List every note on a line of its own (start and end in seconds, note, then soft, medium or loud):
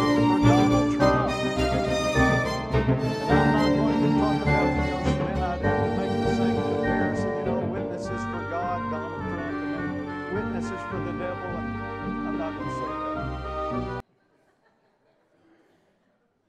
0.00 0.07 A#2 medium
0.00 0.07 D3 medium
0.00 2.15 G3 medium
0.00 0.07 G3 medium
0.00 0.83 D4 medium
0.00 0.15 C5 medium
0.00 0.15 C6 loud
0.00 0.13 A#6 medium
0.14 0.21 A#1 medium
0.14 0.21 A#2 medium
0.14 0.21 D3 medium
0.14 0.21 A#3 medium
0.14 0.23 A#4 medium
0.14 0.43 A#5 loud
0.43 0.49 A#1 medium
0.43 0.49 A#2 medium
0.43 0.49 G3 medium
0.43 0.49 D4 medium
0.43 0.72 D5 medium
0.43 0.70 D6 medium
0.57 0.63 A#2 medium
0.57 0.63 D3 medium
0.57 0.63 G3 medium
0.71 0.78 A#1 medium
0.71 0.77 A#2 medium
0.71 0.77 D3 medium
0.71 0.77 A#3 medium
0.71 1.01 D5 medium
0.71 0.79 D6 medium
1.00 1.06 C2 loud
1.00 1.06 C3 medium
1.00 1.06 G3 medium
1.00 1.21 G3 medium
1.00 1.20 C4 medium
1.00 3.26 D#4 medium
1.00 1.06 D#4 medium
1.00 1.08 C5 medium
1.00 1.21 D#5 medium
1.00 1.09 C6 loud
1.00 1.27 G6 medium
1.15 1.20 C3 medium
1.15 1.21 C3 medium
1.15 1.21 G3 soft
1.28 1.35 C2 medium
1.28 1.34 C3 medium
1.28 1.35 D#3 medium
1.28 1.35 C4 medium
1.28 1.57 D#5 loud
1.28 1.38 D#6 medium
1.44 1.49 C3 medium
1.44 1.49 G3 medium
1.56 1.63 C2 medium
1.56 1.64 C3 loud
1.56 1.64 G3 medium
1.56 1.64 D#4 medium
1.56 1.86 F5 medium
1.56 1.67 F6 loud
1.72 1.78 C3 medium
1.72 1.79 G3 medium
1.85 1.92 C2 medium
1.85 1.93 C3 medium
1.85 1.93 D#3 medium
1.85 1.93 C4 medium
1.85 2.15 D#5 medium
1.85 2.16 D#6 loud
2.01 2.07 C3 medium
2.01 2.08 C3 medium
2.01 2.08 G3 medium
2.14 2.21 C2 loud
2.14 2.21 C3 loud
2.14 2.35 D#3 medium
2.14 3.30 A3 medium
2.14 2.22 A3 medium
2.14 2.36 C4 medium
2.14 2.22 D#4 medium
2.14 2.43 D5 medium
2.14 2.35 D#5 medium
2.14 2.45 D6 loud
2.14 2.42 A6 medium
2.30 2.35 C3 medium
2.30 2.36 C3 medium
2.30 2.36 A3 medium
2.44 2.50 C2 medium
2.44 2.50 C3 medium
2.44 2.51 D#3 medium
2.44 2.50 C4 medium
2.44 2.52 C5 medium
2.44 2.53 C6 loud
2.72 2.79 C2 loud
2.72 2.78 C3 medium
2.72 2.79 A3 loud
2.72 2.79 D#4 medium
2.72 2.80 A#4 medium
2.72 2.80 A#5 medium
2.86 2.92 C3 medium
2.86 2.93 C3 medium
2.86 2.93 A3 medium
3.01 3.07 C2 medium
3.01 3.07 C3 medium
3.01 3.08 D#3 medium
3.01 3.08 C4 medium
3.01 3.30 A4 medium
3.01 3.29 A5 loud
3.29 3.36 D2 medium
3.29 3.35 D3 medium
3.29 3.50 D3 medium
3.29 4.45 G3 medium
3.29 3.36 A#3 medium
3.29 3.50 D4 medium
3.29 4.45 D4 medium
3.29 3.36 G4 medium
3.29 3.59 A#4 medium
3.29 3.51 G5 medium
3.29 3.59 A#5 loud
3.29 3.57 A#6 medium
3.44 3.50 D3 medium
3.44 3.50 A#3 soft
3.58 3.65 D2 medium
3.58 3.64 D3 medium
3.58 3.64 G3 medium
3.58 3.64 D4 medium
3.58 3.87 C5 medium
3.58 3.66 C6 loud
3.73 3.79 D3 medium
3.73 3.80 D3 medium
3.73 3.79 A#3 medium
3.88 3.94 D2 medium
3.88 3.94 D3 medium
3.88 3.94 A#3 medium
3.88 3.94 G4 medium
3.88 4.17 A#4 medium
3.88 4.18 A#5 medium
4.03 4.08 D3 medium
4.03 4.09 A#3 medium
4.17 4.23 D2 medium
4.17 4.23 D3 medium
4.17 4.23 G3 medium
4.17 4.23 D4 medium
4.17 4.46 G4 medium
4.17 4.46 G5 medium
4.32 4.37 D3 medium
4.32 4.38 D3 medium
4.32 4.38 A#3 medium
4.46 4.52 D2 medium
4.46 4.52 D3 medium
4.46 4.67 D3 medium
4.46 5.65 F#3 medium
4.46 4.52 C4 medium
4.46 5.65 C4 medium
4.46 4.67 D4 medium
4.46 4.52 F#4 medium
4.46 4.54 A4 medium
4.46 4.67 F#5 medium
4.46 4.75 A5 medium
4.46 4.74 C7 medium
4.60 4.66 D3 medium
4.60 4.67 F#3 medium
4.60 4.67 C4 medium
4.75 4.81 D2 medium
4.75 4.81 D3 medium
4.75 4.82 A3 medium
4.75 4.82 D4 medium
4.75 5.04 F#4 medium
4.75 5.04 F#5 medium
5.03 5.10 D2 medium
5.03 5.10 D3 medium
5.03 5.11 C4 loud
5.03 5.11 F#4 medium
5.03 5.13 G4 medium
5.03 5.14 G5 medium
5.19 5.25 D3 medium
5.19 5.25 F#3 medium
5.19 5.26 C4 medium
5.33 5.40 D2 medium
5.33 5.39 D3 medium
5.33 5.41 A3 medium
5.33 5.41 D4 medium
5.33 5.64 F#4 medium
5.33 5.43 F#5 medium
5.63 5.70 G1 medium
5.63 5.69 G2 medium
5.63 5.85 D3 medium
5.63 7.72 G3 medium
5.63 7.75 A#3 medium
5.63 5.71 A#3 medium
5.63 5.85 D4 medium
5.63 7.41 G4 medium
5.63 5.71 G4 medium
5.63 5.85 G5 medium
5.63 7.42 G5 medium
5.63 5.92 A#6 medium
5.78 5.84 G2 medium
5.78 5.86 D3 soft
5.78 5.86 A#3 soft
5.93 6.00 G1 soft
5.93 6.00 G2 soft
5.93 6.01 G3 soft
5.93 6.01 D4 soft
6.09 6.15 G2 medium
6.09 6.16 D3 medium
6.09 6.16 A#3 medium
6.23 6.31 G1 medium
6.23 6.30 G2 medium
6.23 6.39 A#2 medium
6.23 6.32 A#3 medium
6.23 6.32 G4 medium
6.40 6.46 G2 medium
6.40 6.47 D3 medium
6.40 6.47 A#3 medium
6.55 6.61 G1 soft
6.55 6.61 G2 soft
6.55 6.88 D3 medium
6.55 6.62 G3 soft
6.55 6.62 D4 soft
6.71 6.77 G2 soft
6.71 6.77 D3 medium
6.71 6.77 A#3 medium
6.83 6.92 G1 medium
6.83 6.92 G2 medium
6.83 7.17 D#3 medium
6.83 6.91 A#3 medium
6.83 7.07 D4 medium
6.83 6.92 G4 medium
6.83 7.06 G5 medium
6.83 7.12 A#6 medium
7.00 7.07 G2 medium
7.00 7.06 D3 medium
7.00 7.06 A#3 soft
7.15 7.22 G1 soft
7.15 7.22 G2 soft
7.15 7.46 D3 medium
7.15 7.21 G3 medium
7.15 7.21 D4 soft
7.44 7.52 G1 medium
7.44 7.51 G2 medium
7.44 7.59 C3 medium
7.44 7.51 A#3 medium
7.44 7.50 G4 medium
7.59 7.66 G2 soft
7.59 7.66 D3 medium
7.59 7.66 A#3 soft
7.75 7.81 G1 soft
7.75 7.82 G2 medium
7.75 8.05 A#2 medium
7.75 7.81 G3 medium
7.75 7.81 D4 medium
8.05 8.54 G1 medium
8.05 8.54 G2 soft
8.05 8.32 A#3 soft
8.05 8.35 G4 medium
8.05 8.32 A#4 soft
8.05 8.32 A#5 soft
8.34 8.63 D4 soft
8.34 8.63 G4 soft
8.34 8.64 A#4 medium
8.34 8.63 D6 soft
8.62 9.11 G1 medium
8.62 9.11 G2 soft
8.62 8.92 A#3 soft
8.62 8.92 A#4 soft
8.62 8.94 C5 soft
8.62 8.91 A#5 soft
8.92 9.21 D4 soft
8.92 9.21 G4 soft
8.92 9.22 A#4 medium
8.92 9.20 D6 soft
9.19 9.69 F#1 soft
9.19 9.69 F#2 soft
9.19 9.48 C4 soft
9.19 10.30 D4 soft
9.19 9.35 A4 medium
9.19 9.48 A4 soft
9.19 9.48 D6 soft
9.37 9.51 F#4 medium
9.50 9.78 D4 soft
9.50 9.78 F#4 soft
9.50 9.78 G4 medium
9.50 9.78 C6 soft
9.77 10.25 F#1 soft
9.77 10.25 F#2 soft
9.77 10.06 C4 soft
9.77 9.91 F#4 medium
9.77 10.06 A4 soft
9.77 10.06 D6 soft
10.05 10.34 D4 soft
10.05 10.34 F#4 soft
10.05 10.34 A4 medium
10.05 10.35 C6 soft
10.34 10.82 G1 medium
10.34 10.82 G2 soft
10.34 10.61 A#3 soft
10.34 10.90 A#3 soft
10.34 10.61 G4 soft
10.34 10.48 A#4 medium
10.34 10.61 G5 soft
10.63 10.91 D4 soft
10.63 10.93 F4 medium
10.63 10.91 A#4 soft
10.63 10.91 A#5 soft
10.90 11.38 G1 medium
10.90 11.38 G2 soft
10.90 11.19 A#3 soft
10.90 11.19 D4 soft
10.90 11.19 G4 soft
10.90 12.59 G4 soft
10.90 11.19 G5 soft
11.17 11.46 C4 soft
11.17 11.47 D4 soft
11.17 11.47 A#4 soft
11.17 11.48 A#5 soft
11.47 11.94 G1 medium
11.47 11.94 G2 medium
11.47 11.73 A#3 soft
11.47 12.04 A#3 soft
11.47 11.73 G4 soft
11.47 11.74 G5 soft
11.75 12.03 D4 soft
11.75 12.04 A#4 soft
11.75 12.04 A#5 soft
12.03 12.50 G1 medium
12.03 12.51 G2 soft
12.03 12.32 A#3 soft
12.03 12.32 D4 soft
12.03 12.32 G4 soft
12.03 12.32 G5 soft
12.31 12.60 D4 soft
12.31 13.17 D#4 soft
12.31 12.60 A#4 soft
12.31 12.60 A#5 soft
12.59 13.07 C2 medium
12.59 13.07 C3 soft
12.59 12.86 C4 soft
12.59 12.86 G4 soft
12.59 12.89 C5 medium
12.59 12.87 C6 soft
12.88 13.17 D#4 soft
12.88 13.17 A#4 soft
12.88 13.15 D#5 medium
12.88 13.16 A#5 soft
13.16 13.64 C2 medium
13.16 13.64 C3 medium
13.16 13.45 C4 soft
13.16 14.00 G4 medium
13.16 13.45 G4 soft
13.16 13.29 F5 medium
13.16 13.45 C6 soft
13.44 13.74 D#4 soft
13.44 13.74 A#4 soft
13.44 13.72 D#5 medium
13.44 13.73 A#5 soft
13.72 14.00 B1 medium
13.72 14.00 B2 medium
13.72 13.99 B3 soft
13.72 14.00 G4 soft
13.72 13.79 D5 medium
13.72 13.99 F5 soft
13.88 14.00 B4 medium